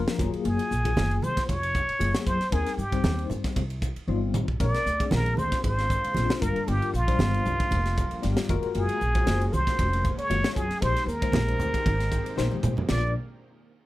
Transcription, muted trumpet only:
0.00 0.20 F4 loud
0.46 1.25 G#4 medium
1.23 1.50 C5 medium
1.49 2.26 C#5 loud
2.26 2.54 C5 medium
2.53 2.79 G#4 medium
2.78 3.30 G4 medium
4.62 5.15 D5 loud
5.13 5.40 A#4 loud
5.38 5.64 C5 medium
5.65 6.43 C5 medium
6.42 6.70 A#4 medium
6.69 6.97 G4 medium
6.96 8.50 F4 medium
8.77 9.55 G#4 medium
9.53 10.18 C5 loud
10.18 10.57 C#5 loud
10.56 10.84 G#4 medium
10.82 11.09 C5 loud
11.08 12.63 A#4 medium
12.89 13.13 D5 medium

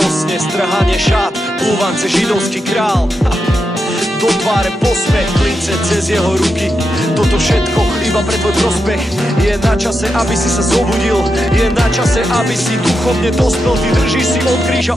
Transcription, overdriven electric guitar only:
0.00 0.27 D#3 medium
0.28 0.38 F4 medium
0.40 0.48 D#3 medium
0.49 0.92 F4 loud
0.93 1.04 D#4 medium
1.05 1.13 F4 medium
1.15 1.24 F4 medium
1.36 1.47 F4 loud
1.48 1.57 F4 medium
1.58 1.69 C4 medium
1.70 1.79 F3 loud
1.80 1.90 G3 medium
1.92 2.02 D4 loud
2.24 2.35 A#3 medium
2.35 2.44 G3 medium
2.67 2.77 G3 loud
3.33 3.75 F3 medium
3.76 3.86 G4 loud
3.88 3.96 F3 medium
3.98 4.40 G4 medium
4.42 4.53 F4 loud
4.53 4.61 G4 medium
4.63 4.72 G4 loud
4.85 4.95 G4 loud
4.96 5.05 G4 medium
5.06 5.17 D4 medium
5.18 5.28 G3 loud
5.28 5.37 F3 loud
5.40 5.49 C4 medium
5.71 5.83 A3 medium
5.83 5.91 F3 medium
6.14 6.24 F3 loud
6.80 7.23 D#3 medium
7.23 7.33 F4 medium
7.36 7.44 D#3 medium
7.45 7.88 F4 loud
7.89 8.00 D#4 loud
8.01 8.09 F4 medium
8.11 8.20 F4 loud
8.32 8.43 F4 loud
8.44 8.52 F4 medium
8.54 8.65 C4 medium
8.66 8.75 F3 loud
8.75 8.85 G3 loud
8.87 8.97 D4 loud
9.19 9.31 A#3 medium
9.31 9.39 G3 medium
9.63 9.72 G3 loud
10.28 10.71 F3 medium
10.71 10.81 G4 loud
10.83 10.91 F3 medium
10.93 11.36 G4 loud
11.36 11.48 F4 loud
11.48 11.57 G4 medium
11.58 11.68 G4 loud
11.80 11.91 G4 loud
11.92 12.00 G4 medium
12.02 12.13 D4 medium
12.13 12.23 G3 loud
12.24 12.33 F3 loud
12.36 12.45 C4 medium
12.68 12.79 A3 medium
12.80 12.87 F3 medium
13.11 13.20 F3 loud
13.76 14.18 D#3 medium
14.19 14.29 F4 loud
14.31 14.39 D#3 medium
14.41 14.81 F4 loud

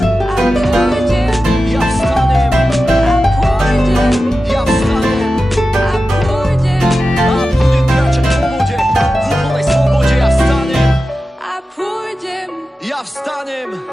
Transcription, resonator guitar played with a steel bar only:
0.02 0.20 E5 medium
0.20 0.37 G4 medium
0.37 0.56 B4 medium
0.56 0.73 D5 loud
0.73 0.91 B4 medium
0.92 1.09 D5 loud
1.09 1.27 C5 medium
1.28 1.38 A4 loud
1.82 1.99 A5 medium
2.00 2.16 E5 medium
2.16 2.34 G5 loud
2.35 2.51 F5 loud
2.52 2.69 E5 medium
2.70 2.87 D5 loud
2.88 3.06 E5 medium
3.07 3.23 F5 medium
3.24 3.42 G5 loud
3.43 3.59 E5 loud
3.60 3.78 D5 medium
3.78 3.95 C5 medium
3.95 4.13 B4 medium
4.13 4.30 C5 medium
4.30 4.49 D5 loud
4.49 4.66 C#5 loud
4.66 4.84 C5 medium
4.86 5.02 B4 medium
5.03 5.20 C5 medium
5.21 5.38 A4 medium
5.38 5.56 B4 loud
5.57 5.74 A4 loud
5.75 5.92 G4 medium
5.93 6.10 A4 medium
6.11 6.28 B4 medium
6.28 6.45 D5 medium
6.45 7.53 C5 medium
8.07 8.24 F5 medium
8.25 8.42 E5 medium
8.43 8.59 F5 medium
8.60 8.78 G5 medium
8.78 8.95 A5 loud
8.96 9.14 G5 medium
9.15 9.31 E5 medium
9.31 9.49 F5 medium
9.50 9.67 D5 medium
9.67 9.85 E5 medium
9.86 10.03 D5 loud
10.03 10.21 B4 medium
10.21 10.62 E5 medium
10.75 10.92 E5 medium

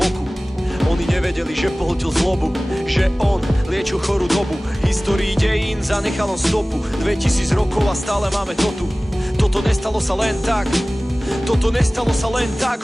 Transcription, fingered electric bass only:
0.00 0.12 G1 loud
0.15 0.24 C2 medium
0.36 0.99 C2 loud
1.14 1.22 C2 medium
1.58 1.66 C2 medium
1.80 1.88 G1 loud
2.12 2.74 C2 loud
2.89 2.97 C2 loud
3.22 3.31 C2 medium
3.33 3.62 G1 loud
3.65 3.75 C2 medium
3.87 4.49 C2 loud
4.65 4.97 C2 medium
4.96 5.37 G1 medium
5.40 5.58 C2 loud
5.62 6.25 C2 loud
6.39 6.48 C2 medium
6.71 6.81 C2 medium
6.83 7.12 G1 loud
7.15 7.25 C2 medium
7.37 8.00 C2 loud
8.14 8.23 C2 medium
8.58 8.66 C2 medium
8.80 8.88 G1 loud
9.12 9.75 C2 loud
9.90 9.98 C2 medium
10.22 10.31 C2 medium
10.34 10.63 G1 loud
10.66 10.75 C2 medium
10.88 11.50 C2 loud
11.65 11.97 C2 medium
11.97 12.38 G1 medium
12.41 12.59 C2 loud

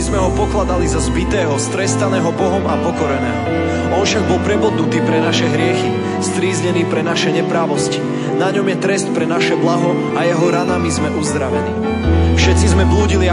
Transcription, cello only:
0.05 0.57 A2 medium
0.64 1.16 A2 soft
1.23 1.73 A2 medium
1.80 2.31 A2 soft
2.37 2.88 F2 medium
2.95 3.45 F2 medium
3.52 4.03 F2 medium
4.10 4.60 F2 medium
4.67 5.26 A#2 medium
5.25 5.85 A2 medium
5.83 6.43 G2 medium
6.42 7.03 A2 soft
7.03 9.27 D3 soft
9.52 10.04 D3 medium
10.11 10.62 D3 medium
10.68 11.20 F2 medium
11.26 11.77 F2 medium
11.84 12.35 E2 medium
12.42 12.93 E2 medium
13.00 13.08 E2 medium

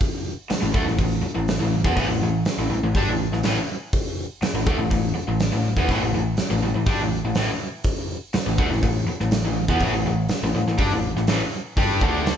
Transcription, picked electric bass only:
0.51 muted picked electric bass stroke soft
0.63 0.73 A1 medium
0.74 0.86 D2 medium
0.87 0.98 A1 medium
0.98 1.22 A1 medium
1.23 muted picked electric bass stroke soft
1.36 1.59 A1 medium
1.61 1.83 A1 medium
1.84 1.96 E2 medium
1.96 2.08 A1 medium
2.08 2.21 A1 medium
2.22 2.45 A1 medium
2.58 2.70 A1 medium
2.71 2.83 A1 medium
2.84 2.94 A1 medium
2.95 3.07 G2 medium
3.09 3.31 A1 medium
3.32 3.44 A1 medium
3.44 3.56 A1 medium
4.42 muted picked electric bass stroke soft
4.54 4.66 A1 medium
4.67 4.77 D2 medium
4.78 4.90 A1 medium
4.91 5.14 A1 medium
5.15 muted picked electric bass stroke soft
5.28 5.51 A1 medium
5.53 5.76 A1 medium
5.76 5.88 E2 medium
5.89 6.01 A1 medium
6.01 6.13 A1 medium
6.15 6.37 A1 medium
6.51 6.63 A1 medium
6.64 6.75 A1 medium
6.76 6.86 A1 medium
6.87 6.99 G2 medium
7.00 7.23 A1 medium
7.24 7.35 A1 medium
7.36 7.48 A1 medium
8.35 muted picked electric bass stroke soft
8.47 8.57 A1 medium
8.58 8.70 D2 medium
8.71 8.82 A1 medium
8.82 9.06 A1 medium
9.08 muted picked electric bass stroke soft
9.21 9.44 A1 medium
9.45 9.68 A1 medium
9.68 9.80 E2 medium
9.80 9.92 A1 medium
9.95 10.06 A1 medium
10.06 10.29 A1 medium
10.43 10.54 A1 medium
10.55 10.66 A1 medium
10.67 10.78 A1 medium
10.78 10.90 G2 medium
10.92 11.15 A1 medium
11.16 11.28 A1 medium
11.28 11.40 A1 medium
11.77 12.00 G2 medium
12.01 12.36 D2 medium

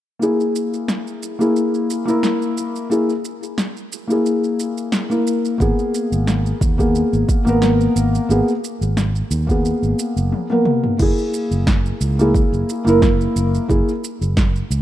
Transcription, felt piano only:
0.19 1.35 A#3 medium
0.19 1.36 E4 medium
0.19 1.37 G#4 medium
1.39 2.03 A#3 medium
1.39 2.03 E4 medium
1.39 2.04 G#4 medium
2.05 2.86 A#3 medium
2.05 2.87 E4 medium
2.09 2.88 A#4 medium
2.90 3.11 A#3 medium
2.90 3.11 E4 medium
2.90 3.12 G#4 medium
4.08 5.06 A#3 medium
4.08 5.07 E4 medium
4.12 5.08 G#4 medium
5.10 5.56 A#3 medium
5.10 5.57 E4 medium
5.10 5.57 A#4 medium
5.58 6.74 A#3 medium
5.58 6.75 B3 medium
5.58 6.76 G#4 medium
6.78 7.42 A#3 medium
6.78 7.43 B3 medium
6.78 7.43 G#4 medium
7.45 8.25 A#3 medium
7.45 8.26 B3 medium
7.45 8.27 A#4 loud
8.29 8.50 A#3 medium
8.29 8.50 B3 medium
8.29 8.51 G#4 medium
9.47 10.45 A#3 medium
9.47 10.46 B3 medium
9.51 10.47 G#4 medium
10.50 10.96 A#3 medium
10.50 10.96 B3 medium
10.50 10.97 A#4 medium
10.98 12.14 A#3 medium
10.98 12.15 E4 medium
10.98 12.16 G#4 medium
12.19 12.82 A#3 medium
12.19 12.83 E4 medium
12.19 12.83 G#4 medium
12.85 13.65 A#3 medium
12.85 13.66 E4 medium
12.89 13.67 A#4 loud
13.68 13.89 A#3 medium
13.68 13.90 E4 medium
13.68 13.90 G#4 medium

